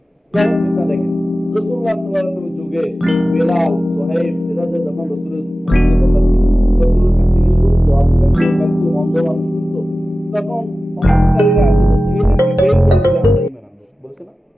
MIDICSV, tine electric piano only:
0, 0, Header, 1, 2, 480
1, 0, Start_track
1, 0, Tempo, 666667
1, 264, Time_signature, 4, 2, 24, 8
1, 9706, End_track
2, 0, Start_track
2, 0, Title_t, "Tine electric piano"
2, 0, Program_c, 0, 4
2, 244, Note_on_c, 0, 53, 50
2, 261, Note_on_c, 0, 56, 48
2, 272, Note_on_c, 0, 60, 53
2, 282, Note_on_c, 0, 63, 47
2, 295, Note_on_c, 0, 67, 57
2, 398, Control_c, 0, 64, 127
2, 2145, Note_off_c, 0, 53, 0
2, 2154, Note_off_c, 0, 56, 0
2, 2159, Note_off_c, 0, 60, 0
2, 2164, Note_off_c, 0, 63, 0
2, 2166, Note_on_c, 0, 53, 53
2, 2171, Note_off_c, 0, 67, 0
2, 2182, Note_on_c, 0, 56, 50
2, 2189, Note_on_c, 0, 60, 48
2, 2208, Note_on_c, 0, 63, 54
2, 2221, Note_on_c, 0, 70, 58
2, 4066, Note_off_c, 0, 53, 0
2, 4074, Note_off_c, 0, 56, 0
2, 4078, Note_off_c, 0, 60, 0
2, 4087, Note_off_c, 0, 63, 0
2, 4088, Note_on_c, 0, 52, 57
2, 4093, Note_off_c, 0, 70, 0
2, 4103, Note_on_c, 0, 55, 47
2, 4113, Control_c, 0, 64, 0
2, 4117, Note_on_c, 0, 59, 52
2, 4131, Note_on_c, 0, 62, 54
2, 4144, Note_on_c, 0, 66, 63
2, 4249, Control_c, 0, 64, 127
2, 5987, Note_off_c, 0, 52, 0
2, 5995, Note_off_c, 0, 55, 0
2, 6002, Note_off_c, 0, 59, 0
2, 6009, Note_off_c, 0, 62, 0
2, 6009, Note_on_c, 0, 52, 61
2, 6015, Note_off_c, 0, 66, 0
2, 6022, Note_on_c, 0, 55, 54
2, 6033, Note_on_c, 0, 59, 57
2, 6049, Note_on_c, 0, 62, 55
2, 6059, Note_on_c, 0, 67, 58
2, 7908, Note_off_c, 0, 52, 0
2, 7914, Note_off_c, 0, 55, 0
2, 7919, Note_off_c, 0, 59, 0
2, 7927, Note_off_c, 0, 62, 0
2, 7933, Note_off_c, 0, 67, 0
2, 7935, Note_on_c, 0, 53, 57
2, 7945, Note_on_c, 0, 56, 58
2, 7953, Control_c, 0, 64, 0
2, 7959, Note_on_c, 0, 48, 55
2, 7975, Note_on_c, 0, 63, 54
2, 7987, Note_on_c, 0, 79, 61
2, 8082, Control_c, 0, 64, 127
2, 9706, Note_off_c, 0, 48, 0
2, 9706, Note_off_c, 0, 53, 0
2, 9706, Note_off_c, 0, 56, 0
2, 9706, Note_off_c, 0, 63, 0
2, 9706, Note_off_c, 0, 79, 0
2, 9706, End_track
0, 0, End_of_file